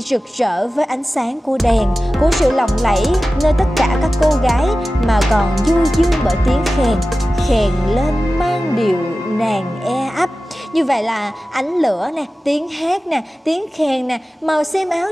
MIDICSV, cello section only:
0, 0, Header, 1, 2, 480
1, 0, Start_track
1, 0, Key_signature, -4, "minor"
1, 0, Tempo, 361446
1, 2125, Time_signature, 4, 2, 24, 8
1, 17368, End_track
2, 0, Start_track
2, 0, Title_t, "Cello section"
2, 0, Program_c, 0, 48
2, 5964, Note_on_c, 0, 65, 75
2, 5964, Note_on_c, 0, 72, 91
2, 5965, Note_on_c, 0, 48, 81
2, 5965, Note_on_c, 0, 56, 73
2, 9766, Note_off_c, 0, 48, 0
2, 9766, Note_off_c, 0, 56, 0
2, 9766, Note_off_c, 0, 65, 0
2, 9766, Note_off_c, 0, 72, 0
2, 9805, Note_on_c, 0, 56, 72
2, 9806, Note_on_c, 0, 48, 81
2, 9806, Note_on_c, 0, 65, 75
2, 9806, Note_on_c, 0, 72, 91
2, 14127, Note_off_c, 0, 56, 0
2, 14128, Note_off_c, 0, 48, 0
2, 14128, Note_off_c, 0, 65, 0
2, 14128, Note_off_c, 0, 72, 0
2, 17368, End_track
0, 0, End_of_file